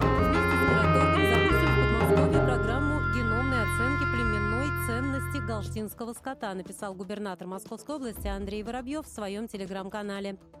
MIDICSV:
0, 0, Header, 1, 5, 480
1, 0, Start_track
1, 0, Key_signature, -4, "minor"
1, 0, Tempo, 332042
1, 1454, Time_signature, 4, 2, 24, 8
1, 11761, End_track
2, 0, Start_track
2, 0, Title_t, "Tenor saxophone"
2, 0, Program_c, 0, 66
2, 18, Note_on_c, 0, 60, 83
2, 266, Note_on_c, 0, 63, 86
2, 287, Note_off_c, 0, 60, 0
2, 483, Note_on_c, 0, 65, 102
2, 505, Note_off_c, 0, 63, 0
2, 1204, Note_on_c, 0, 63, 99
2, 1226, Note_off_c, 0, 65, 0
2, 1683, Note_on_c, 0, 67, 110
2, 1704, Note_off_c, 0, 63, 0
2, 2159, Note_on_c, 0, 65, 97
2, 2180, Note_off_c, 0, 67, 0
2, 3126, Note_off_c, 0, 65, 0
2, 3389, Note_on_c, 0, 65, 83
2, 8322, Note_off_c, 0, 65, 0
2, 11761, End_track
3, 0, Start_track
3, 0, Title_t, "Upright piano"
3, 0, Program_c, 1, 0
3, 23, Note_on_c, 1, 61, 72
3, 26, Note_on_c, 1, 60, 77
3, 31, Note_on_c, 1, 68, 89
3, 355, Note_off_c, 1, 61, 0
3, 356, Note_off_c, 1, 60, 0
3, 359, Note_off_c, 1, 68, 0
3, 502, Note_on_c, 1, 60, 74
3, 508, Note_on_c, 1, 61, 70
3, 512, Note_on_c, 1, 68, 89
3, 751, Note_off_c, 1, 60, 0
3, 753, Note_off_c, 1, 61, 0
3, 755, Note_off_c, 1, 68, 0
3, 865, Note_on_c, 1, 60, 81
3, 873, Note_on_c, 1, 61, 72
3, 875, Note_on_c, 1, 68, 79
3, 1196, Note_off_c, 1, 60, 0
3, 1200, Note_off_c, 1, 61, 0
3, 1201, Note_off_c, 1, 68, 0
3, 1350, Note_on_c, 1, 60, 82
3, 1355, Note_on_c, 1, 61, 76
3, 1361, Note_on_c, 1, 68, 84
3, 1463, Note_off_c, 1, 60, 0
3, 1465, Note_off_c, 1, 61, 0
3, 1468, Note_off_c, 1, 68, 0
3, 1710, Note_on_c, 1, 56, 74
3, 1715, Note_on_c, 1, 63, 76
3, 1721, Note_on_c, 1, 67, 88
3, 2038, Note_off_c, 1, 56, 0
3, 2041, Note_off_c, 1, 63, 0
3, 2044, Note_off_c, 1, 67, 0
3, 2189, Note_on_c, 1, 56, 68
3, 2189, Note_on_c, 1, 63, 68
3, 2191, Note_on_c, 1, 70, 79
3, 2434, Note_off_c, 1, 56, 0
3, 2434, Note_off_c, 1, 63, 0
3, 2435, Note_off_c, 1, 70, 0
3, 2539, Note_on_c, 1, 56, 62
3, 2544, Note_on_c, 1, 63, 53
3, 2547, Note_on_c, 1, 68, 74
3, 2873, Note_off_c, 1, 56, 0
3, 2875, Note_off_c, 1, 63, 0
3, 2876, Note_off_c, 1, 68, 0
3, 2908, Note_on_c, 1, 80, 65
3, 3018, Note_on_c, 1, 56, 92
3, 3023, Note_on_c, 1, 63, 88
3, 3023, Note_on_c, 1, 67, 97
3, 3125, Note_off_c, 1, 80, 0
3, 3136, Note_on_c, 1, 75, 62
3, 3268, Note_off_c, 1, 56, 0
3, 3271, Note_off_c, 1, 63, 0
3, 3271, Note_off_c, 1, 67, 0
3, 3354, Note_on_c, 1, 56, 77
3, 3358, Note_off_c, 1, 75, 0
3, 3382, Note_on_c, 1, 63, 69
3, 3416, Note_on_c, 1, 67, 85
3, 8297, Note_off_c, 1, 56, 0
3, 8325, Note_off_c, 1, 63, 0
3, 8359, Note_off_c, 1, 67, 0
3, 11761, End_track
4, 0, Start_track
4, 0, Title_t, "Fingered electric bass"
4, 0, Program_c, 2, 33
4, 0, Note_on_c, 2, 34, 78
4, 174, Note_off_c, 2, 34, 0
4, 259, Note_on_c, 2, 41, 95
4, 927, Note_off_c, 2, 41, 0
4, 975, Note_on_c, 2, 41, 80
4, 2093, Note_off_c, 2, 41, 0
4, 2175, Note_on_c, 2, 36, 88
4, 2844, Note_off_c, 2, 36, 0
4, 2880, Note_on_c, 2, 41, 85
4, 3311, Note_off_c, 2, 41, 0
4, 3369, Note_on_c, 2, 29, 88
4, 8312, Note_off_c, 2, 29, 0
4, 11761, End_track
5, 0, Start_track
5, 0, Title_t, "Drums"
5, 21, Note_on_c, 9, 65, 94
5, 21, Note_on_c, 9, 66, 57
5, 31, Note_on_c, 9, 63, 95
5, 166, Note_off_c, 9, 65, 0
5, 166, Note_off_c, 9, 66, 0
5, 175, Note_off_c, 9, 63, 0
5, 272, Note_on_c, 9, 63, 35
5, 416, Note_off_c, 9, 63, 0
5, 505, Note_on_c, 9, 63, 33
5, 505, Note_on_c, 9, 65, 72
5, 650, Note_off_c, 9, 63, 0
5, 650, Note_off_c, 9, 65, 0
5, 740, Note_on_c, 9, 65, 89
5, 746, Note_on_c, 9, 63, 34
5, 884, Note_off_c, 9, 65, 0
5, 890, Note_off_c, 9, 63, 0
5, 980, Note_on_c, 9, 66, 84
5, 987, Note_on_c, 9, 63, 81
5, 1125, Note_off_c, 9, 66, 0
5, 1132, Note_off_c, 9, 63, 0
5, 1217, Note_on_c, 9, 65, 72
5, 1229, Note_on_c, 9, 63, 76
5, 1362, Note_off_c, 9, 65, 0
5, 1374, Note_off_c, 9, 63, 0
5, 1457, Note_on_c, 9, 65, 84
5, 1471, Note_on_c, 9, 63, 36
5, 1601, Note_off_c, 9, 65, 0
5, 1616, Note_off_c, 9, 63, 0
5, 1712, Note_on_c, 9, 63, 36
5, 1856, Note_off_c, 9, 63, 0
5, 1936, Note_on_c, 9, 65, 74
5, 1936, Note_on_c, 9, 66, 62
5, 1948, Note_on_c, 9, 63, 98
5, 2081, Note_off_c, 9, 65, 0
5, 2081, Note_off_c, 9, 66, 0
5, 2093, Note_off_c, 9, 63, 0
5, 2187, Note_on_c, 9, 63, 36
5, 2331, Note_off_c, 9, 63, 0
5, 2411, Note_on_c, 9, 65, 87
5, 2419, Note_on_c, 9, 63, 34
5, 2419, Note_on_c, 9, 64, 82
5, 2555, Note_off_c, 9, 65, 0
5, 2564, Note_off_c, 9, 63, 0
5, 2564, Note_off_c, 9, 64, 0
5, 2656, Note_on_c, 9, 63, 32
5, 2656, Note_on_c, 9, 64, 69
5, 2801, Note_off_c, 9, 63, 0
5, 2801, Note_off_c, 9, 64, 0
5, 2895, Note_on_c, 9, 63, 76
5, 2898, Note_on_c, 9, 65, 64
5, 2898, Note_on_c, 9, 66, 83
5, 3040, Note_off_c, 9, 63, 0
5, 3042, Note_off_c, 9, 65, 0
5, 3042, Note_off_c, 9, 66, 0
5, 3131, Note_on_c, 9, 63, 76
5, 3139, Note_on_c, 9, 65, 94
5, 3276, Note_off_c, 9, 63, 0
5, 3283, Note_off_c, 9, 65, 0
5, 3370, Note_on_c, 9, 64, 92
5, 3374, Note_on_c, 9, 66, 89
5, 3515, Note_off_c, 9, 64, 0
5, 3518, Note_off_c, 9, 66, 0
5, 11761, End_track
0, 0, End_of_file